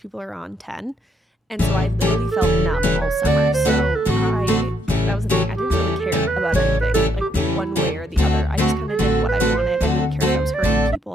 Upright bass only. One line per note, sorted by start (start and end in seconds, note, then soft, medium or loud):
1.59 2.25 A1 medium
2.42 3.08 E1 medium
3.24 3.90 D2 medium
4.06 4.72 A1 medium
4.88 5.54 A1 medium
5.70 6.36 E2 medium
6.52 7.18 A1 medium
7.34 8.00 E2 medium
8.16 8.82 D2 medium
8.99 9.64 A1 medium
9.80 10.46 D2 medium
10.62 10.96 A1 medium